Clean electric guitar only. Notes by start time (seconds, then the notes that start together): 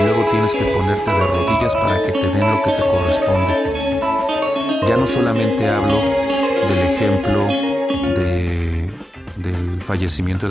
0.00 E5
0.14 G#4
0.27 E4
0.54 C#4
0.67 B4
0.81 G#4
1.07 E4
1.21 C#5
1.34 C#4
1.48 E4
1.61 D#5
1.75 E4
1.88 D#4
2.15 C#4
2.42 E4
2.68 D#4
2.81 C#5
2.95 C#4
3.08 D#4
3.22 D#5
3.35 E4
3.48 D#4
3.75 C#4
4.02 E4
4.29 D#4
4.42 C#5
4.56 C#4
4.69 D#4
4.82 C5
4.96 F4
5.09 C#4
5.36 C4
5.63 F4
5.89 C#4
6.03 A#4
6.30 C#4
6.43 C5
6.56 F4
6.70 C#4
6.97 C4
7.24 F4
7.50 C#4
7.63 A#4
7.90 C#4
8.03 F4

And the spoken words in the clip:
luego tienes que ponerte de rodillas para que te den lo que te corresponde. Ya no solamente hablo del ejemplo de, del fallecimiento